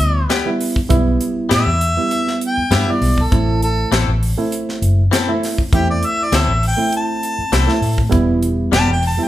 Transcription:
0.00 0.25 D2 medium
0.00 0.20 G3 medium
0.00 0.20 B3 medium
0.00 0.20 E4 medium
0.00 0.28 E5 medium
0.00 closed hi-hat medium
0.30 0.48 G3 medium
0.30 0.49 B3 medium
0.30 0.49 E4 medium
0.30 0.49 G4 medium
0.30 snare loud
0.30 closed hi-hat medium
0.46 0.78 G3 medium
0.46 0.78 B3 medium
0.46 0.79 E4 medium
0.60 open hi-hat medium
0.76 kick medium
0.89 1.16 B1 medium
0.89 1.67 G3 medium
0.89 1.67 B3 medium
0.89 1.67 E4 loud
0.89 kick loud
0.89 closed hi-hat medium
1.21 closed hi-hat medium
1.49 1.64 A2 medium
1.49 1.69 G3 medium
1.49 1.69 B3 medium
1.49 1.69 E4 medium
1.49 1.70 G4 medium
1.49 snare loud
1.49 closed hi-hat medium
1.54 2.40 E5 medium
1.67 1.92 E2 medium
1.81 closed hi-hat medium
1.97 2.62 G3 medium
1.97 2.62 B3 medium
1.97 2.62 E4 medium
2.11 closed hi-hat medium
2.28 snare soft
2.41 closed hi-hat medium
2.47 2.77 G5 medium
2.58 muted fingered electric bass stroke soft
2.71 2.84 G2 medium
2.71 2.90 G3 medium
2.71 2.90 B3 medium
2.71 2.90 E4 medium
2.71 2.91 G4 medium
2.71 snare loud
2.71 closed hi-hat medium
2.75 2.93 E5 medium
2.87 3.19 G3 medium
2.87 3.20 B3 medium
2.87 3.20 E4 medium
2.87 3.24 D5 medium
3.01 3.27 B1 medium
3.01 open hi-hat medium
3.18 kick medium
3.22 3.62 A4 medium
3.31 3.83 A1 medium
3.31 4.08 A3 medium
3.31 4.08 C4 medium
3.31 4.08 E4 medium
3.31 kick loud
3.31 closed hi-hat medium
3.62 3.91 A4 medium
3.62 closed hi-hat medium
3.92 4.05 A1 medium
3.92 4.10 E3 medium
3.92 4.10 C4 medium
3.92 4.11 E4 medium
3.92 4.11 A4 medium
3.92 snare medium
3.92 closed hi-hat medium
4.08 4.33 A1 medium
4.23 open hi-hat medium
4.37 5.02 A3 medium
4.37 5.02 C4 medium
4.37 5.03 E4 medium
4.52 closed hi-hat medium
4.69 snare soft
4.82 5.07 F#1 medium
4.82 closed hi-hat medium
5.11 5.30 E3 medium
5.11 5.31 C4 medium
5.11 5.31 E4 medium
5.11 5.31 A4 medium
5.11 snare loud
5.11 closed hi-hat medium
5.28 5.60 A3 medium
5.28 5.60 C4 medium
5.28 5.61 E4 medium
5.43 snare soft
5.43 open hi-hat medium
5.58 kick medium
5.73 5.98 E2 medium
5.73 6.49 A3 medium
5.73 6.49 C4 medium
5.73 6.49 E4 medium
5.73 5.88 G4 medium
5.73 kick loud
5.73 closed hi-hat medium
5.90 6.08 D5 medium
6.03 6.26 E5 medium
6.03 closed hi-hat medium
6.24 6.38 D5 medium
6.32 6.45 D2 medium
6.32 6.51 E3 medium
6.32 6.51 C4 medium
6.32 6.52 E4 medium
6.32 6.52 A4 medium
6.32 snare loud
6.32 closed hi-hat medium
6.37 6.64 E5 medium
6.48 6.73 A1 medium
6.63 open hi-hat medium
6.67 6.94 G5 medium
6.77 7.42 A3 medium
6.77 7.43 C4 medium
6.77 7.43 E4 medium
6.93 8.11 A5 medium
6.93 closed hi-hat medium
7.23 closed hi-hat medium
7.39 muted fingered electric bass stroke soft
7.52 7.66 C2 loud
7.52 7.71 E3 medium
7.52 7.71 C4 medium
7.52 7.71 E4 medium
7.52 7.72 A4 medium
7.52 snare loud
7.52 closed hi-hat medium
7.66 8.00 A3 medium
7.66 8.00 C4 medium
7.66 8.00 E4 medium
7.66 snare soft
7.81 8.07 A2 medium
7.81 open hi-hat medium
7.98 kick medium
8.09 8.63 E1 medium
8.09 8.88 G3 medium
8.09 8.88 B3 medium
8.09 8.88 E4 medium
8.09 kick loud
8.09 closed hi-hat medium
8.43 closed hi-hat medium
8.72 8.85 E1 medium
8.72 8.91 G3 medium
8.72 8.91 B3 medium
8.72 8.91 E4 medium
8.72 8.92 G4 medium
8.72 8.89 A5 loud
8.72 snare loud
8.72 closed hi-hat medium
8.88 9.13 E1 medium
8.92 9.03 G5 medium
9.03 open hi-hat medium
9.07 9.25 A5 medium
9.17 9.27 G3 medium
9.17 9.27 B3 medium
9.17 9.27 E4 medium
9.24 9.27 G5 medium

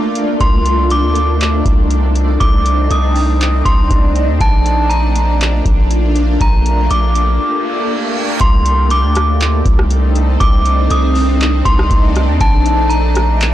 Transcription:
0.00 4.37 A3 medium
0.00 0.37 A#3 medium
0.00 8.37 D4 medium
0.00 0.37 F4 medium
0.15 closed hi-hat medium
0.41 1.04 C2 loud
0.41 4.37 C4 medium
0.41 4.37 D#4 medium
0.41 0.88 C6 loud
0.41 kick loud
0.41 closed hi-hat medium
0.66 closed hi-hat medium
0.90 1.38 D6 loud
0.90 closed hi-hat medium
1.03 1.62 D2 medium
1.15 closed hi-hat medium
1.41 clap loud
1.41 closed hi-hat medium
1.66 2.38 C2 loud
1.66 kick medium
1.66 closed hi-hat medium
1.91 closed hi-hat medium
2.16 closed hi-hat medium
2.40 2.89 C2 loud
2.40 2.87 D6 loud
2.40 kick loud
2.40 closed hi-hat medium
2.66 closed hi-hat medium
2.91 3.63 C2 loud
2.91 3.62 D#6 medium
2.91 closed hi-hat medium
3.16 open hi-hat medium
3.41 clap loud
3.41 closed hi-hat medium
3.65 3.90 C2 loud
3.65 3.89 C6 medium
3.65 kick medium
3.65 closed hi-hat medium
3.91 4.30 C2 loud
3.91 kick medium
3.91 closed hi-hat medium
4.16 closed hi-hat medium
4.28 4.40 D#2 loud
4.41 5.62 A#1 loud
4.41 8.37 A3 medium
4.41 8.37 A#3 medium
4.41 6.39 F4 medium
4.41 4.88 A5 loud
4.41 kick loud
4.41 closed hi-hat medium
4.66 closed hi-hat medium
4.90 5.37 A#5 medium
4.90 closed hi-hat medium
5.16 closed hi-hat medium
5.41 clap loud
5.41 closed hi-hat medium
5.66 6.38 A#1 loud
5.66 kick medium
5.66 closed hi-hat medium
5.91 closed hi-hat medium
6.16 closed hi-hat medium
6.40 6.89 A#1 loud
6.40 8.39 G4 medium
6.40 6.88 A#5 medium
6.40 kick loud
6.40 closed hi-hat medium
6.66 closed hi-hat medium
6.91 7.39 A#1 loud
6.91 7.87 D6 medium
6.91 closed hi-hat medium
7.15 closed hi-hat medium
7.41 reverse cymbal medium
8.40 9.05 C2 loud
8.40 13.53 A3 medium
8.40 12.37 C4 medium
8.40 13.53 D4 medium
8.40 12.37 D#4 medium
8.40 8.88 C6 loud
8.40 kick loud
8.40 closed hi-hat medium
8.66 closed hi-hat medium
8.90 9.38 D6 loud
8.90 closed hi-hat medium
9.03 9.62 D2 loud
9.15 cross-stick loud
9.15 closed hi-hat medium
9.41 clap loud
9.41 closed hi-hat medium
9.65 10.38 C2 loud
9.65 kick medium
9.65 closed hi-hat medium
9.79 cross-stick loud
9.90 closed hi-hat medium
10.15 closed hi-hat medium
10.40 10.89 C2 loud
10.40 10.87 D6 loud
10.40 kick loud
10.40 closed hi-hat medium
10.65 closed hi-hat medium
10.90 11.63 C2 loud
10.90 11.62 D#6 medium
10.90 closed hi-hat medium
11.15 open hi-hat medium
11.41 clap loud
11.41 closed hi-hat medium
11.65 11.90 C2 loud
11.65 11.89 C6 medium
11.65 kick medium
11.65 closed hi-hat medium
11.79 cross-stick loud
11.91 12.30 C2 loud
11.91 kick loud
11.91 closed hi-hat medium
12.16 cross-stick medium
12.16 closed hi-hat medium
12.28 12.40 D#2 loud
12.41 13.53 A#1 loud
12.41 13.53 A#3 medium
12.41 13.53 F4 medium
12.41 12.88 A5 loud
12.41 kick loud
12.41 closed hi-hat medium
12.66 closed hi-hat medium
12.89 13.37 A#5 medium
12.89 closed hi-hat medium
13.15 cross-stick loud
13.15 closed hi-hat medium
13.41 clap loud
13.41 closed hi-hat medium

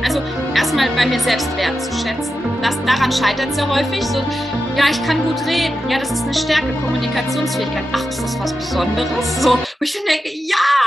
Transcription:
0.00 8.41 A#3 medium
0.10 2.17 D#3 medium
0.10 0.27 D#4 medium
0.10 2.17 F4 medium
0.10 2.17 F#4 medium
0.36 0.46 D#2 medium
0.36 0.44 C4 medium
0.49 0.69 D#2 medium
0.49 0.57 D4 medium
0.62 0.70 D#4 medium
0.75 0.92 A#3 medium
0.88 1.08 D#2 medium
1.01 1.18 C4 medium
1.27 1.35 C4 medium
1.40 1.61 D#2 medium
1.40 1.57 D4 medium
1.66 1.83 C4 medium
1.92 2.13 D#2 medium
1.92 2.09 A#3 medium
2.18 4.25 G3 medium
2.18 2.35 D4 medium
2.18 6.32 D4 medium
2.44 2.55 G1 medium
2.44 2.53 A#3 medium
2.57 2.78 G1 medium
2.57 2.66 C4 medium
2.71 2.79 D4 medium
2.83 3.00 A#3 medium
2.97 3.17 G1 medium
3.09 3.26 C4 medium
3.36 3.44 C4 medium
3.49 3.70 G1 medium
3.49 3.65 D4 medium
3.75 3.92 C4 medium
4.01 4.22 G1 medium
4.01 4.18 A#3 medium
4.27 6.34 F3 medium
4.27 4.44 D4 medium
4.53 4.64 A#1 medium
4.53 4.62 A#3 medium
4.66 4.87 A#1 medium
4.66 4.74 C4 medium
4.79 4.87 D4 medium
4.92 5.09 A#3 medium
5.05 5.26 A#1 medium
5.18 5.35 C4 medium
5.45 5.53 C4 medium
5.57 5.78 A#1 medium
5.57 5.74 D4 medium
5.83 6.00 C4 medium
6.10 6.30 A#1 medium
6.10 6.26 A#3 medium
6.36 8.43 C3 medium
6.36 8.43 G3 medium
6.36 6.53 D#4 medium
6.36 8.43 D#4 medium
6.61 6.72 C2 loud
6.61 6.70 C4 medium
6.75 6.96 C2 medium
6.75 6.83 D4 medium
6.87 6.96 D#4 medium
7.01 7.18 A#3 medium
7.14 7.35 C2 medium
7.27 7.44 C4 medium
7.53 7.62 C4 medium
7.66 7.87 C2 medium
7.66 7.83 D4 medium
7.92 8.09 C4 medium
8.18 8.39 C2 medium
8.18 8.35 A#3 medium
8.44 9.64 D#3 medium
8.44 9.64 A#3 medium
8.44 8.61 D#4 medium
8.44 9.64 F4 medium
8.44 9.64 F#4 medium
8.71 8.81 D#2 medium
8.71 8.79 C4 medium
8.84 9.04 D#2 medium
8.84 8.92 D4 medium
8.97 9.05 D#4 medium
9.10 9.27 A#3 medium
9.23 9.43 D#2 medium
9.36 9.53 C4 medium

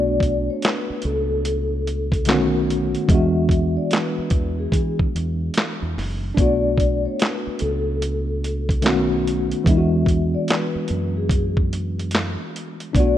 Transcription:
0.00 0.48 B1 loud
0.00 2.22 A3 medium
0.00 2.23 B3 medium
0.00 2.21 D4 medium
0.00 2.24 F#4 medium
0.00 0.44 D5 loud
0.20 kick medium
0.20 closed hi-hat medium
0.50 0.62 C#5 medium
0.62 1.00 B4 medium
0.62 snare loud
0.62 clap medium
0.62 closed hi-hat medium
0.90 muted fingered electric bass stroke soft
1.02 2.28 C#2 medium
1.02 2.23 A4 medium
1.02 closed hi-hat medium
1.45 closed hi-hat medium
1.87 closed hi-hat medium
2.12 kick medium
2.12 closed hi-hat soft
2.25 2.95 B1 medium
2.25 2.35 D3 medium
2.25 3.09 A3 medium
2.25 3.09 B3 medium
2.25 3.10 C#4 medium
2.25 snare loud
2.25 closed hi-hat medium
2.30 3.12 D#3 medium
2.30 3.10 F#4 medium
2.30 clap medium
2.70 closed hi-hat medium
2.95 closed hi-hat soft
3.08 3.77 E2 loud
3.08 6.33 E3 medium
3.08 6.34 G#3 medium
3.08 6.35 B3 medium
3.08 3.72 E5 medium
3.08 kick loud
3.08 closed hi-hat medium
3.13 6.33 D4 medium
3.13 6.36 F#4 medium
3.49 kick medium
3.49 closed hi-hat medium
3.77 3.90 D5 medium
3.91 4.55 B4 medium
3.91 snare medium
3.91 clap medium
3.91 closed hi-hat medium
4.19 muted fingered electric bass stroke soft
4.30 4.66 E2 medium
4.30 kick medium
4.30 closed hi-hat medium
4.59 4.96 G#4 medium
4.72 5.07 E3 loud
4.72 kick medium
4.72 closed hi-hat medium
4.99 kick medium
5.15 5.49 E2 medium
5.15 closed hi-hat medium
5.54 snare loud
5.54 closed hi-hat medium
5.59 clap medium
5.82 5.94 E2 medium
5.97 6.31 F#1 medium
5.97 snare soft
5.97 open hi-hat soft
6.35 7.05 B1 loud
6.35 8.79 A3 medium
6.35 8.80 B3 medium
6.35 8.78 D4 medium
6.35 7.01 D5 loud
6.35 kick loud
6.35 closed hi-hat medium
6.41 8.82 F#4 medium
6.78 kick medium
6.78 closed hi-hat medium
7.05 7.18 C#5 medium
7.19 7.57 B4 medium
7.19 snare medium
7.19 clap medium
7.19 closed hi-hat medium
7.47 muted fingered electric bass stroke soft
7.59 8.85 C#2 medium
7.59 8.80 A4 medium
7.59 closed hi-hat medium
8.02 closed hi-hat medium
8.44 closed hi-hat medium
8.69 kick medium
8.69 closed hi-hat soft
8.82 9.52 B1 medium
8.82 9.65 D#3 medium
8.82 9.65 A3 medium
8.82 9.66 B3 medium
8.82 9.66 C#4 medium
8.82 9.67 F#4 medium
8.82 closed hi-hat medium
8.86 snare loud
8.86 clap medium
9.27 closed hi-hat medium
9.51 closed hi-hat soft
9.64 10.34 E2 loud
9.64 12.90 E3 medium
9.64 12.91 G#3 medium
9.64 12.92 B3 medium
9.64 10.30 E5 medium
9.64 kick loud
9.64 closed hi-hat medium
9.69 12.92 D4 medium
9.69 9.77 E4 medium
9.77 12.96 F#4 medium
10.06 kick medium
10.06 closed hi-hat medium
10.34 10.47 D5 medium
10.48 11.12 B4 medium
10.48 snare medium
10.48 clap medium
10.48 closed hi-hat medium
10.75 muted fingered electric bass stroke soft
10.88 12.35 F#2 medium
10.88 closed hi-hat medium
11.17 11.53 G#4 medium
11.29 kick loud
11.29 closed hi-hat medium
11.57 kick medium
11.73 closed hi-hat medium
11.99 closed hi-hat soft
12.11 snare loud
12.11 closed hi-hat medium
12.16 clap medium
12.56 closed hi-hat medium
12.80 closed hi-hat soft
12.93 13.18 B1 loud
12.93 13.18 A3 medium
12.93 13.18 B3 medium
12.93 13.18 D4 medium
12.93 13.18 D5 loud
12.93 kick loud
12.93 closed hi-hat medium
13.00 13.18 F#4 medium

